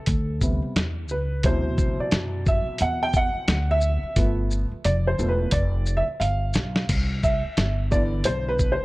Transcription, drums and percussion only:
0.06 kick, closed hi-hat
0.41 kick, shaker
0.76 snare, closed hi-hat
1.09 shaker
1.43 kick, closed hi-hat
1.78 kick, shaker
2.11 snare, closed hi-hat
2.46 kick, shaker
2.78 closed hi-hat
3.14 kick, shaker
3.48 snare, closed hi-hat
3.81 shaker
4.16 kick, closed hi-hat
4.51 shaker
4.85 closed hi-hat
5.19 shaker
5.51 kick, closed hi-hat
5.86 shaker
6.21 closed hi-hat
6.54 snare, closed hi-hat, shaker
6.76 snare
6.89 kick, closed hi-hat, crash
7.23 kick, shaker
7.57 snare, closed hi-hat
7.92 kick, shaker
8.24 closed hi-hat
8.59 kick, shaker

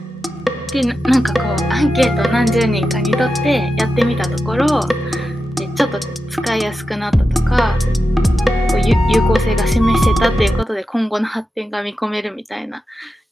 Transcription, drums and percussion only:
0.24 cross-stick, closed hi-hat
0.47 cross-stick
0.69 closed hi-hat
0.83 closed hi-hat
1.05 cross-stick
1.13 closed hi-hat
1.28 closed hi-hat
1.36 cross-stick
1.58 cross-stick, closed hi-hat
2.03 cross-stick, closed hi-hat
2.25 cross-stick
2.47 closed hi-hat
2.61 closed hi-hat
2.83 cross-stick
2.91 closed hi-hat
3.05 cross-stick, closed hi-hat
3.13 cross-stick
3.27 cross-stick
3.35 closed hi-hat
3.80 cross-stick, closed hi-hat
4.01 cross-stick
4.24 closed hi-hat
4.38 closed hi-hat
4.60 cross-stick
4.68 closed hi-hat
4.82 closed hi-hat
4.90 cross-stick
5.13 cross-stick, closed hi-hat
5.57 cross-stick, closed hi-hat
5.80 cross-stick
6.02 closed hi-hat
6.16 closed hi-hat
6.38 cross-stick
6.46 closed hi-hat
6.60 cross-stick, closed hi-hat
7.13 kick
7.36 cross-stick, open hi-hat
7.58 cross-stick
7.80 open hi-hat
7.95 closed hi-hat
8.17 cross-stick
8.24 kick, open hi-hat
8.39 closed hi-hat
8.47 cross-stick
8.69 cross-stick, open hi-hat
8.83 open hi-hat
8.91 kick
9.14 cross-stick, open hi-hat
9.35 cross-stick
9.58 open hi-hat
9.72 kick, closed hi-hat
9.94 cross-stick
10.02 kick, open hi-hat
10.16 cross-stick, closed hi-hat
10.24 cross-stick
10.38 kick, cross-stick
10.47 open hi-hat

